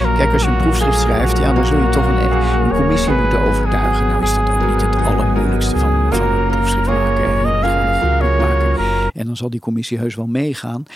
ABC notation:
X:1
M:4/4
L:1/16
Q:1/4=79
K:F#
V:1 name="Trumpet"
A2 F2 G2 F8 c2 | B3 G3 G6- G z G2 | A2 A2 c3 d e3 c3 A2 |]
V:2 name="Upright piano"
[A,Fe]4 [=A,^A,Ge]4 [A,Fe]2 [A,Fe]2 [A,Ge]4 | [B,FG]4 [B,FG]4 [B,FA]2 [B,FG]2 [B,FA]4 | [A,EF]4 [A,EG]4 [A,EG]2 [A,EF]2 [A,EF]4 |]
V:3 name="Upright piano" clef=bass
A,,4 z12 | [G,,D,]6 z8 z2 | C,6 z8 z2 |]
V:4 name="Steel-string acoustic guitar"
A,,2 E2 A4 A,2 [CA]6 | G,,2 D2 G4 F,2 [B,DG]2 D4 | F,2 E2 A4 C2 [CEA]2 E4 |]
V:5 name="Tonewheel organ"
[F,A,A]16 | [F,B,G]16 | [F,A,A]16 |]
V:6 name="Sub bass" clef=bass
A,,,6 A,,,8 D,,,2 | G,,,6 G,,,8 C,,2 | F,,,6 F,,,4 C,,4 F,,,2 |]